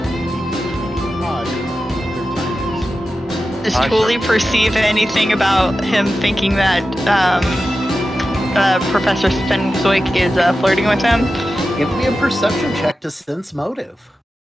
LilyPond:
<<
  \new Staff \with { instrumentName = "Lead electric guitar" } { \time 4/4 \key c \major \tempo 4 = 130 c''4 c''4 d''4 c''4 | c''2 r2 | a'16 b'8. c''8. f''16 e''8 c''8 d''8 e''8~ | e''4 r2 r8 g''8 |
e''4 d''4 c''4 b'4 | b'4 r2 r8 g''8 | e''4 d''4 c''4 b'4 | }
  \new Staff \with { instrumentName = "Analog synth pad" } { \time 4/4 \key c \major << { f''1~ | f''1 | e''1 | e''1 |
b''1~ | b''1 | b''1 | } \\ { <g c' f' c''>1~ | <g c' f' c''>1 | <g c' e' a'>1~ | <g c' e' a'>1 |
<c' e' g''>1~ | <c' e' g''>1 | <f' d'' g''>1 | } >> }
  \new Staff \with { instrumentName = "Clean electric guitar" } { \clef bass \time 4/4 \key c \major f4 g8 f8 g8 f'8 c'8 g8 | f4 g8 f8 g8 f'8 c'8 g8 | a,4 g8 e8 g8 e'8 c'8 g8 | c4 g8 c8 g8 e'8 a8 g8 |
<c g e'>4 <c g e'>8 <g e'>8 <c g e'>4 <c g e'>8 <g e'>8 | <c g e'>4 <c g e'>8 <g e'>8 <c g e'>4 <c g e'>8 <g b e'>8 | <g, d f b d'>4 <d f b d'>8 <f b d'>8 <g, d f b d'>4 <d f b d'>8 <f b d'>8 | }
  \new Staff \with { instrumentName = "Overdriven electric guitar" } { \clef bass \time 4/4 \key c \major f8 g8 f8 g8 f8 g8 g'8 c'8 | f8 g8 f8 g8 f8 g8 g'8 c'8 | a,8 e8 e8 g8 e8 g8 g'8 c'8 | c8 e8 e8 a8 e8 a8 g'8 e'8 |
<c e g c' g'>4 <e g c' g'>8 <g c' g'>4 <g c' g'>8 <c e g c' g'>4 | <c e g c' g'>4 <e g c' g'>8 <g c' g'>4 <g c' g'>8 <c e g c' g'>4 | <g, d f g b g'>4 <f g b g'>8 <f g b g'>4 <f g b g'>8 <g, d f g b g'>4 | }
  \new Staff \with { instrumentName = "Fingered electric bass" } { \clef bass \time 4/4 \key c \major f,,4 c,4 f,8 f,,8 f,,8 c,8 | f,,8 c,8 f,,4 f,,8 f,,8 f,,8 aes,,8 | a,,4 e,4 a,8 a,,8 a,,8 e,,8 | c,8 g,8 c,4 c,8 c,8 c,8 c,8 |
c,4 c,8 c,8 c,8 c8 c,4 | c,4 c,8 c,8 c,8 c8 c,4 | g,,4 g,,8 g,,8 g,,8 g,8 g,,4 | }
  \new DrumStaff \with { instrumentName = "Drums" } \drummode { \time 4/4 <hh bd>8 hh8 <hh sn>8 <hh bd>8 <hh bd>8 hh8 <hh sn>8 hh8 | <hh bd>8 hh8 <hh sn>8 <hh bd>8 <hh bd>8 hh8 <hh sn>8 hh8 | <hh bd>8 hh8 <hh sn>8 <hh bd>8 <hh bd>8 hh8 <hh sn>8 hh8 | <hh bd>8 hh8 <hh sn>8 <hh bd>8 <hh bd>8 hh8 <hh sn>8 hh8 |
<cymc bd>4 <hho sn>8. bd16 <hho bd>8 sn8 <hho sn>4 | <hho bd>4 <hho sn>8. bd16 <hho bd>8 sn8 <hho sn>4 | <hho bd>4 <hho sn>8. bd16 <hho bd>4 <hho sn>4 | }
>>